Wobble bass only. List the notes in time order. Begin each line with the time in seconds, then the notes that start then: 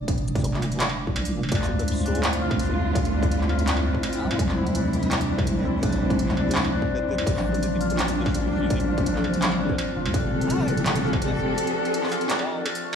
0.08 F1
1.16 C2
1.34 F1
1.52 D2
2.51 D2
2.78 D2
2.95 D2
4.21 C2
4.31 F2
4.39 C2
5.39 C2
5.65 C2
5.83 C2
7.09 A#1
7.18 E2
7.27 A#1
8.26 A#1
8.53 A#1
8.71 A#1
9.96 F1
10.05 D2
10.14 F1
11.13 F1
11.40 F1